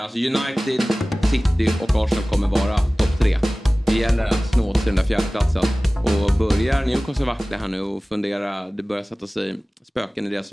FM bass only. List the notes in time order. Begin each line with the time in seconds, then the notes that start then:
1.23 A1
1.45 E2
1.89 C#2
2.11 A1
2.44 G#1
2.55 C2
2.77 C#2
2.99 D2
3.21 A1
3.65 G#1
3.87 F#1
4.20 E1
4.31 A1
4.53 A#1
4.75 B1
4.97 F#1
5.41 D#2
5.63 B1
5.96 A1
6.07 D2
6.28 D#2
6.50 E2
6.72 B1
7.16 G#1
7.38 F#1
7.71 E1
7.82 D2
8.04 D#2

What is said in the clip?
Alltså United, City och Arsenal kommer vara topp tre. Det gäller att snå åt sig den där fjärdeplatsen. Och börjar Newcastle vackla här nu och fundera, det börjar sätta sig spöken i deras